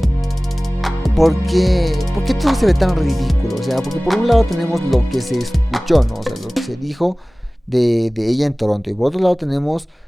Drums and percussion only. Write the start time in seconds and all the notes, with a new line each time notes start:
0.03 kick, closed hi-hat
0.24 closed hi-hat
0.31 closed hi-hat
0.37 closed hi-hat
0.44 closed hi-hat
0.51 closed hi-hat
0.58 closed hi-hat
0.65 closed hi-hat
0.85 clap, closed hi-hat
1.05 kick, closed hi-hat
1.26 closed hi-hat
1.67 kick, closed hi-hat
1.87 closed hi-hat
1.94 closed hi-hat
2.01 closed hi-hat
2.07 closed hi-hat
2.28 closed hi-hat
2.48 clap, closed hi-hat
2.69 kick, closed hi-hat
2.75 closed hi-hat
2.82 closed hi-hat
2.89 closed hi-hat
3.09 open hi-hat
3.30 kick, closed hi-hat
3.50 closed hi-hat
3.57 closed hi-hat
3.64 closed hi-hat
3.71 closed hi-hat
3.78 closed hi-hat
3.84 closed hi-hat
3.91 closed hi-hat
4.12 clap, closed hi-hat
4.32 kick, closed hi-hat
4.52 closed hi-hat
4.93 kick, closed hi-hat
5.14 closed hi-hat
5.20 closed hi-hat
5.27 closed hi-hat
5.34 closed hi-hat
5.41 closed hi-hat
5.48 closed hi-hat
5.54 kick, closed hi-hat
5.75 clap, closed hi-hat
5.95 kick, closed hi-hat
6.02 closed hi-hat
6.09 closed hi-hat
6.16 closed hi-hat
6.22 cross-stick, closed hi-hat
6.29 closed hi-hat
6.36 closed hi-hat, open hi-hat
6.43 closed hi-hat
6.50 closed hi-hat
6.56 snare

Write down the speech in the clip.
¿por qué, ¿por qué todo se ve tan ridículo? O sea, porque por un lado tenemos lo que se escuchó, ¿no? O sea, lo que se dijo de, de ella en Toronto, y por otro lado tenemos